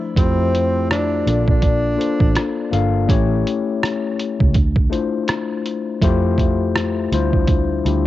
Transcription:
Already playing: F3 A3 D4 E4 C5
0.16 F2 A3 C4 E4 F4 G4 C5, kick, closed hi-hat
0.55 closed hi-hat
0.91 D4, cross-stick, closed hi-hat
1.26 A#1 A#3 D4 F4 A4 D5, closed hi-hat
1.48 D4, kick
1.62 kick, closed hi-hat
1.96 A#3 D4 F4 A4 C5
2.01 closed hi-hat
2.20 A1, kick
2.35 cross-stick, closed hi-hat
2.71 G1 A#3 D4 F4 A4 F5, closed hi-hat
3.08 A1 A3 C#4 E4 G4 C#5, kick, closed hi-hat
3.47 closed hi-hat
3.83 cross-stick, closed hi-hat
4.20 closed hi-hat
4.40 C#2, kick
4.54 D2, kick, closed hi-hat
4.76 kick
4.89 A3 D4 E4 F4 C5, closed hi-hat
5.28 cross-stick, closed hi-hat
5.66 closed hi-hat
6.02 F2 A3 E4 F4 G4 C5, kick, closed hi-hat
6.38 kick, closed hi-hat
6.76 cross-stick, closed hi-hat
7.12 D2 G3 D4 E4 F4 C5, closed hi-hat
7.33 kick
7.47 kick, closed hi-hat
7.84 D2 G3 D4 E4 F4 G4, closed hi-hat

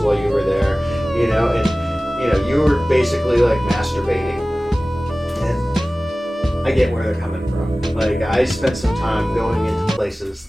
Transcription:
Already playing: A1 G3 C#4 E4 A4
0.09 G4
0.28 C#5, closed hi-hat
0.62 E1 G#3 D4 E4 B4 D5, kick, closed hi-hat
0.97 closed hi-hat
1.08 C#5
1.30 B1 E5, closed hi-hat
1.63 E2, snare, closed hi-hat
1.98 closed hi-hat
2.32 E1 D5, kick, snare, closed hi-hat
2.67 E2 B4, kick, closed hi-hat
3.01 D5, closed hi-hat
3.35 B1 B4, snare, closed hi-hat
3.69 E1, snare, closed hi-hat
4.04 G4, closed hi-hat
4.38 G#4, closed hi-hat
4.72 E1 G#3 D4 E4 B4, kick, closed hi-hat
5.06 closed hi-hat
5.11 D5
5.40 B1 B4, closed hi-hat
5.74 E2, snare, closed hi-hat
5.79 D5
6.09 closed hi-hat
6.44 E1, kick, closed hi-hat
6.78 E2, kick, closed hi-hat
7.13 closed hi-hat
7.47 B1, closed hi-hat
7.81 E1, snare
8.00 snare
8.33 mid tom
8.50 mid tom
8.67 floor tom
8.83 A1 G#3 D4 F4 B4 A#5, kick, closed hi-hat
9.18 G3 C#4 E4 A4, closed hi-hat
9.52 E2, closed hi-hat
9.56 A4
9.86 A2, snare, closed hi-hat
9.91 C#5

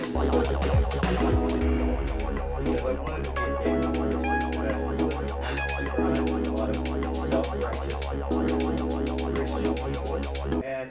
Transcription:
Already playing: B3 D#4 E4 G#4
0.03 cross-stick, closed hi-hat, cabasa
0.15 C#2
0.33 B3 D#4 E4 G#4, closed hi-hat, cabasa
0.44 C#2, closed hi-hat, cabasa
0.62 snare, closed hi-hat, cabasa
0.74 kick
0.91 closed hi-hat, cabasa
1.03 B1, snare, closed hi-hat, cabasa
1.20 B3 D#4 E4 G#4, cross-stick, cabasa
1.32 B3 D#4 E4 G#4, kick
1.49 B1, closed hi-hat, cabasa
1.61 C#2, closed hi-hat, crash, sub drop
1.79 closed hi-hat
2.08 closed hi-hat
2.20 closed hi-hat
2.37 cross-stick
2.66 B3 D#4 E4 G#4, closed hi-hat
2.69 closed hi-hat
2.72 closed hi-hat
2.75 closed hi-hat
2.78 closed hi-hat
2.86 closed hi-hat
2.91 closed hi-hat
3.07 cross-stick
3.24 closed hi-hat
3.36 C#5, closed hi-hat
3.65 B3 D#4 E4 G#4 E5
3.82 closed hi-hat
3.94 closed hi-hat
4.11 closed hi-hat
4.24 G#5
4.41 closed hi-hat
4.53 closed hi-hat
4.70 cross-stick
4.99 B3 D#4 E4 G#4, closed hi-hat
5.11 closed hi-hat
5.28 closed hi-hat
5.57 G#5, closed hi-hat
5.69 G#5, closed hi-hat
5.86 cross-stick
5.98 B3 D#4 E4 G#4
6.15 closed hi-hat
6.27 closed hi-hat, cabasa
6.44 closed hi-hat
6.57 cabasa
6.74 closed hi-hat, cabasa
6.85 closed hi-hat, cabasa
7.03 cross-stick
7.14 cabasa
7.32 B3 D#4 E4 G#4, closed hi-hat, cabasa
7.44 closed hi-hat, cabasa
7.61 closed hi-hat
7.73 cross-stick, cabasa
7.90 closed hi-hat, cabasa
8.02 closed hi-hat, cabasa
8.31 B3 D#4 E4 G#4, cabasa
8.48 closed hi-hat, cabasa
8.60 closed hi-hat, cabasa
8.77 closed hi-hat
8.90 cabasa
9.07 closed hi-hat, cabasa
9.18 closed hi-hat, cabasa
9.36 cross-stick, closed hi-hat
9.47 cabasa
9.64 B3 D#4 E4 G#4, closed hi-hat, cabasa
9.77 closed hi-hat, cabasa
9.94 closed hi-hat
10.06 cabasa
10.23 closed hi-hat, cabasa
10.35 closed hi-hat, cabasa
10.52 B3 D#4 E4 G#4, cross-stick

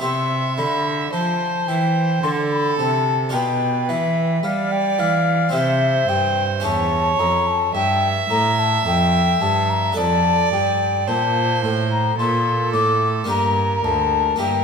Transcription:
0.00 C3 C4 E4 G4 E5 C6
0.58 D3 B5
1.13 F3 C5 A5
1.68 E3 G5
2.23 D3 A4 C6
2.52 B5
2.79 C3 A5
3.29 D4 F4 G4
3.34 B2 B4 G5
3.89 E3 E5
4.43 G3 D5 F5
4.72 G5
4.99 E3 F5
5.49 C4 E4 G4
5.54 C3 C5 E5
6.09 G2 G5
6.60 E2 C#4 E4 G4 A5
6.64 E2 C#5
7.19 F2 A#5
7.47 A5
7.75 G2 E5 G5
8.30 A2 A#5
8.59 A5
8.86 F2 G5
9.41 G2 A5
9.70 A#5
9.92 D4 A4
9.97 F2 D5 A5
10.52 G2 G5
11.07 A#2 C5 A5
11.63 A2
11.91 A#5
12.18 A#2 A4 C6
12.73 A2 D6
13.24 A#3 D4 G4
13.28 G2 A#4 A#5
13.84 D2 A5
14.36 A#3 E4 G4
14.40 G2 A#4 G5

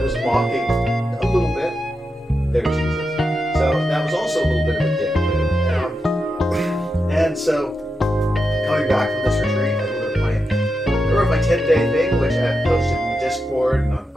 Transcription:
Already playing: A#2 F4 G#4 A#4 C5 C#5
0.16 F5
0.33 A#2 F4 G#4 A#4 C#5
0.68 A#1 F4 G#4 A#4 C#5
0.87 A#2 F5
1.23 A#1 G#5
2.30 C#2
2.65 D#2 D#3 D#4 F#4 A#4 D#5
3.18 D#3 D#4 F#4 A#4 F5 F#5
3.54 D#2 D#4 F#4 A#4 D#5
3.72 D#3 D#5
4.09 D#5
4.44 D#2
4.80 D#3 C#5
5.15 F2 D#4 F4 G#4 C5
5.33 D#2
5.51 F2
6.04 F3 D#4 F4 G#4 D#5
6.40 F2 D#4 F4 G#4 C5
6.58 F3
6.94 F2
8.00 G#1 G#2 D#4 F#4 G#4 C5
8.37 D#5
8.90 G#2 D#4 F#4 G#4 C5 D#5
9.25 G#1 D#4 F#4 G#4 D#5
9.44 G#2 C#5
9.80 C5
10.15 G#1 A#4
10.51 G#2 C5
10.86 A#1 A#2 C#4 F4 G#4 A4 C#5
10.94 A#4
11.04 G#1
11.22 A#1
11.59 C#5
11.76 A#2 C#4 F4 G#4 A#4
12.11 A#1 C#4 F4 G#4 A#4
12.29 A#2 D#5
12.65 F1 D#4 F4 F#4 C5 F5
12.72 G#4
13.72 C#2

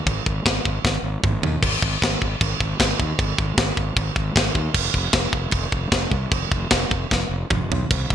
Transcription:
0.06 G#1, kick, china
0.26 G#1, kick
0.45 G#1, kick, snare, china
0.65 G#1, kick
0.84 G#1, kick, snare
1.03 G#1
1.24 G#1, kick, mid tom
1.42 D#2, floor tom
1.63 G#1, kick, crash, china
1.82 G#1, kick
2.02 G#1, kick, snare, china
2.22 G#1, kick
2.41 G#1, kick, china
2.60 G#1, kick
2.80 G#1, kick, snare, china
3.00 D#2, kick
3.19 G#1, kick, china
3.38 G#1, kick
3.57 G#1, kick, snare, china
3.77 G#1, kick
3.96 G#1, kick, china
4.16 G#1, kick
4.36 G#1, kick, snare, china
4.55 D#2, kick
4.74 F1, kick, china, crash
4.94 F1, kick
5.13 F1, kick, snare, china
5.33 F1, kick
5.51 F1, kick, china
5.72 F1, kick
5.91 F1, kick, snare, china
6.11 C2, kick
6.31 F1, kick, china
6.51 F1, kick
6.71 F1, kick, snare, china
6.90 F1, kick
7.11 F1, kick, snare
7.29 F1
7.50 F1, kick, mid tom
7.70 B1, floor tom
7.91 C2, kick, crash
8.10 C2, kick

